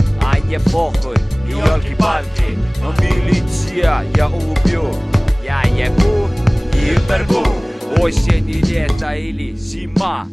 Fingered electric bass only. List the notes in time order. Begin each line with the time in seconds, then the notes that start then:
Already playing: G1
0.22 F1
0.59 A#1
1.31 C2
2.60 A#1
2.76 C2
3.11 A#1
3.48 G1
4.20 F1
5.49 F1
5.65 G1
6.00 F1
6.37 A#1
6.73 C2
7.09 C2
8.17 A#1
8.54 D2
8.74 C2
8.89 A#1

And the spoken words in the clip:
А не похуй И елки-палки Но милиция я убью. Я ебу и умербу Осень и лето или зима.